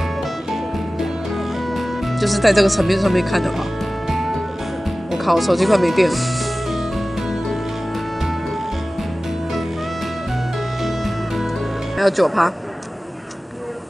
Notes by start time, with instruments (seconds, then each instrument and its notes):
Already playing: upright bass E2, nylon-string guitar E3 A3 C#4 E4, cuban tres A3, trumpet C#5
0.22 cuban tres E4, trumpet E5, muted nylon-string guitar stroke, high bongo, high conga, low conga, long guiro
0.48 cuban tres A3, nylon-string guitar A3 C#4 E4, high bongo, high conga
0.73 upright bass E2, nylon-string guitar E3 A3 C#4 E4, high bongo, high conga, short guiro
0.99 nylon-string guitar A3 C#4 E4, cuban tres E4, low bongo, short guiro
1.23 nylon-string guitar B2 E3 G#3 B3 E4, cuban tres B3, cowbell, high conga, long guiro
1.28 trumpet G#4
1.51 trumpet B4, high conga
1.76 cuban tres E4, cowbell, high conga, short guiro
2.02 upright bass B1, trumpet E5, cowbell, high conga, short guiro
2.27 cuban tres G#4, muted nylon-string guitar stroke, cowbell, high conga, long guiro
2.52 nylon-string guitar E3 G#3 B3 E4, cuban tres E4, trumpet D#5, high conga
2.78 upright bass A1, nylon-string guitar E3 G#3 B3 E4, trumpet C#5, cowbell, high conga, short guiro
3.04 nylon-string guitar G#3 B3 E4, cuban tres E4, trumpet B4, cowbell, high conga, short guiro
3.08 nylon-string guitar E3
3.30 nylon-string guitar E3 A3 C#4, trumpet A4, cowbell, long guiro
3.35 nylon-string guitar E4
3.56 cuban tres C#4, trumpet A4, high conga
3.81 cowbell, high conga, short guiro
4.08 upright bass E2, cuban tres A3, cowbell, high conga, low conga, short guiro
4.34 muted nylon-string guitar stroke, cowbell, high conga, low conga, long guiro
4.59 upright bass D#2, nylon-string guitar A3 C#4 E4, cuban tres C#4, high conga
4.85 upright bass E2, nylon-string guitar E3 A3 C#4 E4, cowbell, high conga, short guiro
5.10 nylon-string guitar A3 C#4 E4, cuban tres B4, high conga, short guiro
5.36 nylon-string guitar B2 E3 G#3 B3 E4, cuban tres B3, trumpet G#4, cowbell, high conga, long guiro
5.64 trumpet B4, high conga
5.88 cuban tres E4, cowbell, high conga, short guiro
6.14 upright bass B1, trumpet E5, cowbell, high conga, short guiro
6.40 cuban tres G#4, muted nylon-string guitar stroke, cowbell, high conga, long guiro
6.65 nylon-string guitar E3 G#3 B3 E4, cuban tres E4, trumpet D#5, high conga
6.91 upright bass A1, nylon-string guitar E3 G#3 B3 E4, trumpet C#5, cowbell, high conga, short guiro
7.17 nylon-string guitar E3 G#3 B3 E4, cuban tres E4, trumpet B4, cowbell, high conga, short guiro
7.43 nylon-string guitar E3 A3 C#4, trumpet A4, cowbell, high conga, long guiro
7.47 nylon-string guitar E4
7.69 cuban tres C#4, trumpet A4, high conga
7.94 cowbell, high conga, short guiro
8.20 upright bass E2, cuban tres A3, cowbell, high conga, low conga, short guiro
8.46 muted nylon-string guitar stroke, cowbell, high conga, low conga, long guiro
8.72 upright bass D#2, nylon-string guitar A3 C#4 E4, cuban tres C#4, high conga
8.98 upright bass E2, nylon-string guitar E3 A3 C#4 E4, cowbell, high conga, short guiro
9.24 nylon-string guitar A3 C#4 E4, cuban tres B4, short guiro
9.49 nylon-string guitar B2 E3 G#3 B3 E4, cuban tres B3, trumpet E5, cowbell, high conga, long guiro
9.76 trumpet E5, high conga
10.01 cuban tres E4, cowbell, high conga, short guiro
10.27 upright bass B1, trumpet F#5, cowbell, high conga, short guiro
10.53 cuban tres G#4, trumpet E5, muted nylon-string guitar stroke, cowbell, high conga, long guiro
10.79 nylon-string guitar E3 G#3 B3 E4, cuban tres E4, high conga
11.04 upright bass A1, nylon-string guitar E3 G#3 B3 E4, cowbell, high conga, short guiro
11.30 nylon-string guitar E3 G#3 B3 E4, cuban tres E4, trumpet B4, cowbell, high conga, short guiro
11.56 nylon-string guitar E3 A3 C#4, trumpet C#5, cowbell, high conga, long guiro
11.60 nylon-string guitar E4
11.82 cuban tres C#4, high conga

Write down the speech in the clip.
就是在这个层面上面看的话，我靠，我手机快没电了。还有九趴，